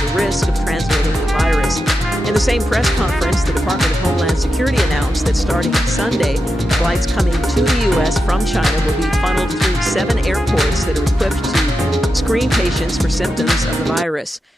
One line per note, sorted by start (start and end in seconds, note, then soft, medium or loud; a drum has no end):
0.00 0.38 F1 medium
0.00 0.40 C#3 medium
0.00 0.38 A#3 medium
0.00 0.15 C#4 medium
0.00 0.15 F4 medium
0.00 0.41 F4 medium
0.00 0.15 A#4 medium
0.07 0.17 F5 loud
0.07 closed hi-hat soft
0.07 mid tom medium
0.07 shekere soft
0.18 0.40 C#4 medium
0.18 0.40 F4 medium
0.18 0.40 A#4 medium
0.18 cross-stick medium
0.18 open hi-hat medium
0.18 high conga loud
0.18 low conga loud
0.31 0.41 A#4 medium
0.31 closed hi-hat soft
0.31 shekere medium
0.42 0.74 F1 loud
0.42 2.34 F3 medium
0.42 4.25 G#3 medium
0.42 2.09 G#3 medium
0.42 2.09 F4 medium
0.42 2.34 G5 medium
0.42 2.09 G5 medium
0.42 kick loud
0.42 cross-stick medium
0.42 closed hi-hat medium
0.42 shekere medium
0.55 closed hi-hat soft
0.55 djembe tone medium
0.55 shekere soft
0.67 0.79 F4 medium
0.67 open hi-hat medium
0.79 1.71 F1 medium
0.79 closed hi-hat soft
0.79 mid tom medium
0.79 shekere medium
0.90 1.03 A#4 loud
0.90 kick loud
0.90 clap loud
0.90 closed hi-hat medium
0.90 djembe slap medium
0.90 shekere medium
1.03 closed hi-hat soft
1.03 high conga loud
1.03 shekere soft
1.14 1.26 G#4 medium
1.14 kick medium
1.14 open hi-hat medium
1.14 djembe slap loud
1.28 1.76 G#4 loud
1.28 closed hi-hat soft
1.28 djembe bass loud
1.28 shekere medium
1.39 1.51 C4 medium
1.39 kick loud
1.39 closed hi-hat medium
1.39 high conga loud
1.39 djembe tone medium
1.39 shekere medium
1.52 closed hi-hat soft
1.52 djembe tone medium
1.52 shekere soft
1.63 cross-stick medium
1.63 open hi-hat medium
1.63 djembe tone medium
1.63 low conga loud
1.76 1.86 D#4 loud
1.76 closed hi-hat soft
1.76 high conga medium
1.76 shekere medium
1.87 kick loud
1.87 clap loud
1.87 closed hi-hat medium
1.87 shekere medium
2.00 2.16 F4 loud
2.00 2.11 F5 medium
2.00 closed hi-hat soft
2.00 mid tom medium
2.00 high conga medium
2.00 shekere soft
2.12 2.33 G#3 medium
2.12 2.33 F4 medium
2.12 2.33 G4 medium
2.12 open hi-hat medium
2.12 djembe tone medium
2.24 2.35 C5 medium
2.24 low conga medium
2.24 shekere medium
2.36 2.68 C#2 loud
2.36 4.27 C#3 medium
2.36 4.03 C#4 medium
2.36 4.27 F4 loud
2.36 4.03 F4 medium
2.36 4.03 G#4 medium
2.36 kick loud
2.36 cross-stick medium
2.36 closed hi-hat medium
2.36 shekere medium
2.48 closed hi-hat soft
2.48 djembe tone medium
2.48 shekere soft
2.60 2.72 C#4 medium
2.60 open hi-hat medium
2.72 3.65 C#2 medium
2.72 closed hi-hat soft
2.72 mid tom medium
2.72 low conga medium
2.72 shekere medium
2.84 2.96 G4 loud
2.84 kick loud
2.84 clap loud
2.84 closed hi-hat medium
2.84 djembe slap loud
2.84 shekere medium
2.97 closed hi-hat soft
2.97 high conga loud
2.97 low conga loud
2.97 shekere soft
3.08 3.19 D#4 loud
3.08 3.20 F4 medium
3.08 kick medium
3.08 open hi-hat medium
3.21 3.28 F4 medium
3.21 closed hi-hat soft
3.21 djembe bass medium
3.21 shekere medium
3.32 3.44 G#3 medium
3.32 3.41 F4 medium
3.32 kick loud
3.32 closed hi-hat medium
3.32 djembe tone medium
3.32 shekere medium
3.45 clap soft
3.45 closed hi-hat soft
3.45 high conga medium
3.45 shekere soft
3.56 cross-stick medium
3.56 open hi-hat loud
3.56 djembe tone medium
3.56 djembe bass loud
3.69 3.80 C4 loud
3.69 closed hi-hat soft
3.69 djembe tone medium
3.69 low conga medium
3.69 shekere medium
3.80 kick loud
3.80 clap loud
3.80 closed hi-hat medium
3.80 high conga medium
3.80 shekere medium
3.94 4.04 C#5 medium
3.94 closed hi-hat soft
3.94 mid tom medium
3.94 shekere soft
4.05 4.24 F2 medium
4.05 4.27 C#4 medium
4.05 4.27 F4 medium
4.05 4.27 G#4 medium
4.05 open hi-hat medium
4.05 high conga loud
4.05 djembe tone medium
4.05 low conga loud
4.18 4.29 G#4 medium
4.18 shekere medium
4.28 4.61 C2 loud
4.28 6.21 C3 medium
4.28 8.13 A#3 medium
4.28 5.96 C4 medium
4.28 5.96 D#4 medium
4.28 6.21 D#4 medium
4.28 5.96 A#4 medium
4.28 kick loud
4.28 cross-stick loud
4.28 closed hi-hat medium
4.28 shekere medium
4.42 closed hi-hat soft
4.42 djembe tone loud
4.42 shekere soft
4.53 4.66 C4 medium
4.53 open hi-hat medium
4.66 5.58 C2 medium
4.66 closed hi-hat soft
4.66 mid tom medium
4.66 shekere medium
4.77 4.90 F4 loud
4.77 kick loud
4.77 clap medium
4.77 closed hi-hat medium
4.77 djembe slap medium
4.77 shekere medium
4.90 closed hi-hat soft
4.90 high conga loud
4.90 shekere soft
5.02 5.13 D#4 medium
5.02 kick medium
5.02 open hi-hat medium
5.02 djembe slap medium
5.15 closed hi-hat soft
5.15 djembe bass medium
5.15 shekere medium
5.26 5.38 G3 medium
5.26 kick loud
5.26 closed hi-hat medium
5.26 high conga medium
5.26 djembe tone medium
5.26 shekere medium
5.39 closed hi-hat soft
5.39 djembe tone loud
5.39 shekere soft
5.49 cross-stick medium
5.49 open hi-hat loud
5.49 djembe tone medium
5.49 low conga loud
5.62 5.73 A#3 loud
5.62 closed hi-hat soft
5.62 high conga medium
5.62 shekere medium
5.74 kick loud
5.74 clap loud
5.74 closed hi-hat medium
5.74 shekere medium
5.87 5.97 C5 medium
5.87 closed hi-hat soft
5.87 mid tom loud
5.87 high conga medium
5.87 shekere soft
5.97 6.20 C4 medium
5.97 6.20 D#4 medium
5.97 6.20 A#4 medium
5.97 open hi-hat medium
5.97 djembe tone loud
6.11 6.22 G4 medium
6.11 low conga loud
6.11 shekere medium
6.23 6.55 A#1 loud
6.23 8.15 C#3 medium
6.23 7.90 C#4 medium
6.23 7.90 F4 medium
6.23 8.15 F4 medium
6.23 7.90 A#4 medium
6.23 kick loud
6.23 cross-stick medium
6.23 closed hi-hat medium
6.23 shekere medium
6.35 closed hi-hat soft
6.35 djembe tone loud
6.35 shekere soft
6.47 6.59 A#4 medium
6.47 open hi-hat medium
6.59 7.45 A#1 medium
6.59 closed hi-hat soft
6.59 mid tom medium
6.59 low conga medium
6.59 shekere medium
6.71 6.83 D#5 loud
6.71 kick loud
6.71 clap loud
6.71 closed hi-hat medium
6.71 djembe slap medium
6.71 shekere medium
6.83 closed hi-hat soft
6.83 high conga loud
6.83 low conga medium
6.83 shekere soft
6.95 7.07 C#5 medium
6.95 kick medium
6.95 open hi-hat medium
7.08 closed hi-hat soft
7.08 djembe bass medium
7.08 shekere medium
7.19 7.31 F4 medium
7.19 kick loud
7.19 closed hi-hat medium
7.19 djembe tone medium
7.19 shekere medium
7.32 clap soft
7.32 closed hi-hat soft
7.32 high conga medium
7.32 shekere soft
7.43 7.62 C#2 medium
7.43 cross-stick medium
7.43 open hi-hat medium
7.43 djembe tone medium
7.43 djembe bass medium
7.56 7.67 G#4 loud
7.56 closed hi-hat soft
7.56 mid tom medium
7.56 djembe tone medium
7.56 low conga medium
7.56 shekere medium
7.68 7.78 C#2 loud
7.68 kick loud
7.68 clap loud
7.68 closed hi-hat medium
7.68 high conga medium
7.68 shekere medium
7.81 8.12 F1 medium
7.81 7.91 A#5 medium
7.81 closed hi-hat soft
7.81 mid tom medium
7.81 shekere soft
7.92 8.06 C#4 loud
7.92 8.06 F4 medium
7.92 8.06 A#4 loud
7.92 cross-stick medium
7.92 open hi-hat medium
7.92 djembe tone loud
7.92 high conga loud
7.92 low conga loud
8.05 8.16 F5 medium
8.05 shekere medium
8.16 8.48 F1 loud
8.16 10.08 F3 medium
8.16 9.83 G#3 medium
8.16 12.00 G#3 medium
8.16 9.83 F4 medium
8.16 9.83 G5 medium
8.16 10.08 G5 medium
8.16 kick loud
8.16 cross-stick medium
8.16 closed hi-hat medium
8.16 shekere medium
8.29 closed hi-hat soft
8.29 djembe tone loud
8.29 shekere soft
8.40 8.53 F4 medium
8.40 open hi-hat medium
8.53 9.45 F1 medium
8.53 closed hi-hat soft
8.53 mid tom medium
8.53 shekere medium
8.64 8.77 A#4 loud
8.64 kick loud
8.64 clap loud
8.64 closed hi-hat medium
8.64 djembe slap medium
8.64 shekere medium
8.78 closed hi-hat soft
8.78 high conga loud
8.78 shekere soft
8.88 9.00 G#4 medium
8.88 kick medium
8.88 open hi-hat medium
8.88 djembe slap medium
9.02 9.50 G#4 loud
9.02 closed hi-hat soft
9.02 djembe bass medium
9.02 shekere medium
9.13 9.25 C4 medium
9.13 kick loud
9.13 closed hi-hat medium
9.13 djembe tone medium
9.13 high conga medium
9.13 shekere medium
9.25 closed hi-hat soft
9.25 djembe tone loud
9.25 shekere soft
9.37 cross-stick medium
9.37 open hi-hat medium
9.37 djembe tone medium
9.37 low conga loud
9.50 9.60 D#4 loud
9.50 closed hi-hat soft
9.50 high conga medium
9.50 shekere medium
9.61 kick loud
9.61 clap loud
9.61 closed hi-hat medium
9.61 shekere medium
9.74 9.90 F4 loud
9.74 9.84 F5 medium
9.74 closed hi-hat soft
9.74 mid tom loud
9.74 high conga medium
9.74 shekere soft
9.86 10.07 G#3 medium
9.86 10.07 F4 medium
9.86 10.07 G4 medium
9.86 open hi-hat medium
9.86 djembe tone medium
9.98 10.09 C5 medium
9.98 low conga loud
9.98 shekere medium
10.10 10.42 C#2 loud
10.10 12.02 C#3 medium
10.10 11.77 C#4 medium
10.10 11.77 F4 medium
10.10 12.02 F4 loud
10.10 11.77 G#4 medium
10.10 kick loud
10.10 cross-stick medium
10.10 closed hi-hat medium
10.10 shekere medium
10.23 closed hi-hat soft
10.23 djembe tone loud
10.23 shekere soft
10.33 10.46 C#4 medium
10.33 10.43 G#4 medium
10.33 open hi-hat medium
10.47 11.39 C#2 medium
10.47 10.54 G#4 medium
10.47 closed hi-hat soft
10.47 mid tom medium
10.47 low conga medium
10.47 shekere medium
10.58 10.71 G4 loud
10.58 kick loud
10.58 clap loud
10.58 closed hi-hat medium
10.58 djembe slap medium
10.58 shekere medium
10.71 closed hi-hat soft
10.71 high conga loud
10.71 low conga medium
10.71 shekere soft
10.82 10.94 F4 medium
10.82 kick medium
10.82 open hi-hat medium
10.95 closed hi-hat soft
10.95 djembe bass medium
10.95 shekere medium
11.06 11.18 G#3 medium
11.06 kick loud
11.06 closed hi-hat medium
11.06 djembe tone medium
11.06 shekere medium
11.19 clap soft
11.19 closed hi-hat soft
11.19 high conga medium
11.19 shekere soft
11.30 cross-stick medium
11.30 open hi-hat medium
11.30 djembe tone medium
11.30 djembe bass medium
11.44 11.54 C4 loud
11.44 closed hi-hat soft
11.44 djembe tone medium
11.44 low conga medium
11.44 shekere medium
11.55 kick loud
11.55 clap loud
11.55 closed hi-hat medium
11.55 high conga medium
11.55 shekere medium
11.68 11.78 C#5 medium
11.68 closed hi-hat soft
11.68 mid tom loud
11.68 shekere soft
11.79 11.98 F2 medium
11.79 12.01 C#4 medium
11.79 12.01 F4 medium
11.79 12.01 G#4 loud
11.79 open hi-hat medium
11.79 djembe tone loud
11.79 high conga loud
11.79 low conga loud
11.92 12.03 G#4 medium
11.92 shekere medium
12.03 12.35 C2 loud
12.03 13.95 C3 medium
12.03 13.95 A#3 medium
12.03 13.70 C4 medium
12.03 13.70 D#4 medium
12.03 13.95 D#4 medium
12.03 13.70 A#4 medium
12.03 kick loud
12.03 cross-stick medium
12.03 closed hi-hat medium
12.03 shekere medium
12.17 closed hi-hat soft
12.17 djembe tone medium
12.17 shekere soft
12.28 12.40 C4 medium
12.28 open hi-hat medium
12.41 13.32 C2 medium
12.41 closed hi-hat soft
12.41 mid tom medium
12.41 shekere medium
12.52 12.64 F4 loud
12.52 kick loud
12.52 clap loud
12.52 closed hi-hat medium
12.52 djembe slap medium
12.52 shekere medium
12.65 closed hi-hat soft
12.65 high conga loud
12.65 shekere soft
12.76 12.88 D#4 medium
12.76 kick medium
12.76 open hi-hat medium
12.76 djembe slap medium
12.89 closed hi-hat soft
12.89 djembe bass medium
12.89 shekere medium
12.99 13.12 G3 medium
12.99 kick loud
12.99 closed hi-hat medium
12.99 djembe tone medium
12.99 high conga medium
12.99 shekere medium
13.13 closed hi-hat soft
13.13 djembe tone medium
13.13 shekere soft
13.24 cross-stick medium
13.24 open hi-hat medium
13.24 djembe tone medium
13.24 low conga loud
13.38 13.48 A#3 loud
13.38 closed hi-hat soft
13.38 high conga medium
13.38 shekere medium
13.48 kick loud
13.48 clap loud
13.48 closed hi-hat medium
13.48 shekere medium
13.62 13.72 C5 medium
13.62 closed hi-hat soft
13.62 mid tom loud
13.62 high conga medium
13.62 shekere soft
13.73 13.94 C4 medium
13.73 13.94 D#4 medium
13.73 13.94 A#4 medium
13.73 open hi-hat medium
13.73 djembe tone medium
13.86 13.96 G4 medium
13.86 low conga loud
13.86 shekere medium
13.97 14.03 C#3 medium
13.97 14.03 A#3 medium
13.97 14.03 C#4 medium
13.97 14.03 F4 medium
13.97 14.03 A#4 medium
13.97 cross-stick medium
13.97 closed hi-hat medium
13.97 shekere medium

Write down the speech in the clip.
a risk of transmitting the virus. In the same press conference, the Department of Homeland Security announced that starting Sunday, flights coming to the U.S. from China will be funneled through seven airports that are equipped to screen patients for symptoms of the virus.